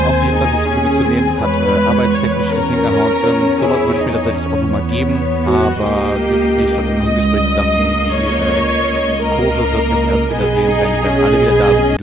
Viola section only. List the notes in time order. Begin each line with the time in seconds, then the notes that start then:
Already playing: C5
0.30 G#4
1.40 B4
2.14 C#5
2.32 B4
2.50 A#4
3.62 G#4
5.42 F#4
5.81 G4
7.00 D#5
8.11 C#5
9.20 A#4
10.29 G#4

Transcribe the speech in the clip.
auf die Pressetribüne zu nehmen. Das hat äh, arbeitstechnisch nicht hingehauen. Ähm, sowas würde ich mir tatsächlich auch nochmal geben. Aber wie, wie schon im Hingespräch gesagt, die, die äh, Kurve wird mich erst wieder sehen, wenn, wenn alle wieder da sind, wie du